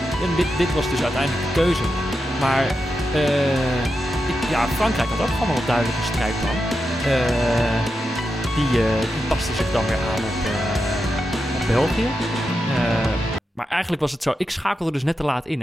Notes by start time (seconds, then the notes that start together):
Already playing: A2 E3 A3 C#4 E4 A4 E5
0.11 E1 A2 E3 A3 C#4 E4 F#4 A4 B5, kick, crash
0.40 F#1 F#2 C#3 F#3 C#4 F#4 A4, kick, crash
0.44 A5
0.69 C#2, kick, crash
0.97 F#1 F#2 C#3 F#3 C#4 F#4 A4, snare, crash
1.18 E4
1.24 F#1 F#2 C#3 F#3 C#4 F#4 G5, crash
1.28 A4
1.54 F#1 F#2 C#3 F#3 C#4 F#4 A4 C#6, kick, crash
1.84 F#1, kick, crash
2.12 C#2 F#2 C#3 F#3 C#4 F#4 A4, snare, crash
2.41 A1 F#2 C#3 F#3 C#4 F#4 A4, crash
2.69 F#1 F#2 C#3 F#3 C#4 F#4 A4 F#5, kick, crash
2.99 F#1, kick, crash
3.27 F#2 C#3 F#3 C#4 F#4 A4, snare, crash
3.55 F#1 F#2 C#3 F#3 C#4 F#4 A4, crash
3.85 F#1 F#2 C#3 F#3 C#4 F#4 A4 A5, kick, crash
4.13 C#2, kick, crash
4.42 F#1 F#2 C#3 F#3 C#4 F#4 A4 A5, snare, crash
4.57 snare
4.71 B1 F#2 C#3 F#3 C#4 F#4 A4, kick, crash
4.99 A1 A2 E3 A3 C#4 E4 A4 C#6, kick, crash
5.28 E2 E4 A5, kick, crash
5.57 A1 A2 E3 A3 C#4 E4 A4, snare, crash
5.85 A1 A2 E3 A3 C#4 E4 A4, crash
6.14 A1 A2 E3 A3 C#4 E4 A4 F#5, kick, crash
6.43 A1 A3, kick, crash
6.47 E5
6.71 E2 A2 E3 A3 C#4 E4 A4, snare, crash
6.85 G3, snare
6.92 D5
7.00 C#2 A2 E3 A3 B3 C#4 E4 A4, crash
7.04 E5
7.28 A1 A2 E3 A3 C#4 E4 A4 A5, kick, crash
7.57 A1 A5, kick, crash
7.63 E4
7.86 A2 E3 A3 C#4 E4 A4, snare, crash
8.15 A1 A2 E3 A3 C#4 E4 F#4 A4 B5, crash
8.44 A1 A2 E3 A3 C#4 E4 A4 C#6, kick, crash
8.73 E2, kick, crash
9.02 A1 A2 E3 A3 C#4 E4 A4, snare, crash
9.17 snare
9.30 E1 A2 E3 A3 C#4 E4 A4, kick, crash
9.58 F#1 F#2 C#3 F#3 A3 C#4 F#4 A4 C#5, kick, crash
9.89 C#2, kick, crash
10.17 F#1 F#2 C#3 F#3 C#4 F#4 A4 F#5, snare, crash
10.46 F#1 F#2 C#3 F#3 A3 C#4 F#4 A4 E5, crash
10.75 F#1 F#2 C#3 F#3 C#4 F#4 A4, kick, crash
10.96 G3
11.01 F#1 D5, kick, crash
11.19 C#4 F#5
11.32 C#2 F#2 C#3 F#3 C#4 F#4 A4, snare, crash
11.60 A1 F#2 C#3 F#3 C#4 F#4 A4 F#5, crash
11.88 A1 A2 E3 A3 C#4 E4 A4 A5, kick, snare
12.19 A1, snare
12.34 snare
12.46 A2 E3 A3 C#4 E4 A4, high tom
12.74 A1 A2 E3 A3 C#4 E4 A4, high tom
12.90 mid tom
13.03 A1 A2 E3 A3 C#4 E4 A4, kick, mid tom
13.33 E2, mid tom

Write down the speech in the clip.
En dit, dit was dus uiteindelijk de keuze. Maar eh, ik, ja, Frankrijk had ook gewoon wel een duidelijke strijdplan. Eh, die, eh, die paste zich dan weer aan op, eh, op België. Eh, maar eigenlijk was het zo, ik schakelde dus net te laat in.